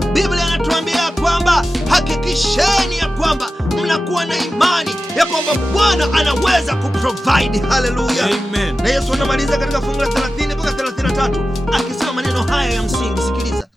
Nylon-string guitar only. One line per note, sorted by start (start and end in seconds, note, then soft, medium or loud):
0.02 0.23 G#4 loud
0.25 0.57 G4 medium
0.59 0.80 A#4 medium
0.82 1.15 G#4 medium
1.17 1.38 G4 medium
1.40 1.84 F4 medium
1.86 2.07 G4 medium
2.09 2.42 A#4 medium
2.44 2.65 G#4 medium
2.67 3.00 A#4 medium
3.02 3.23 G4 medium
3.25 3.68 G4 medium
3.71 3.92 G#4 loud
3.94 4.27 G4 medium
4.29 4.50 A#4 medium
4.52 4.84 G#4 medium
4.86 5.07 G4 medium
5.09 5.53 F4 medium
5.56 5.77 G4 loud
5.79 6.11 A#4 medium
6.13 6.34 G#4 medium
6.36 6.69 A#4 medium
6.71 6.92 G4 medium
6.94 7.37 G4 medium
7.40 7.61 G#4 loud
7.63 7.96 G4 medium
7.98 8.19 A#4 medium
8.21 8.53 G#4 medium
8.56 8.77 G4 medium
8.79 9.22 F4 medium
9.25 9.46 G4 medium
9.48 9.80 A#4 medium
9.83 10.04 G#4 medium
10.06 10.38 A#4 medium
10.40 10.61 G4 medium
10.63 11.07 G4 medium
11.09 11.30 G#4 loud
11.33 11.65 G4 medium
11.67 11.88 A#4 medium
11.90 12.23 G#4 medium
12.25 12.46 G4 loud
12.48 12.91 F4 medium
12.94 13.15 G4 loud
13.17 13.50 A#4 medium
13.52 13.61 G#4 medium